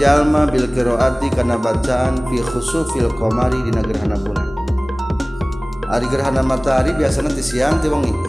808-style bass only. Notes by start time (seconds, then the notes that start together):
0.07 F1
0.28 F2
0.37 F1
1.00 F1
1.21 F2
1.32 F2
1.74 F1
1.95 F2
2.05 F1
2.79 C2
3.00 F1
3.21 C3
3.31 F1
3.42 F1
3.63 C3
3.73 F1
3.94 F2
4.05 G#1
4.36 F1
4.57 C2
4.68 C2
5.10 F1
5.41 F1
6.15 G#2
6.25 F1
6.36 F1
6.67 E1
6.78 F1
6.99 F2
7.09 F1
7.72 F1
7.93 F2
8.04 F2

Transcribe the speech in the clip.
jalma bil qiraati kana bacaan fi khusufil qamari dina gerhana bulan. Ari gerhana matahari biasanya ti siang ti wengi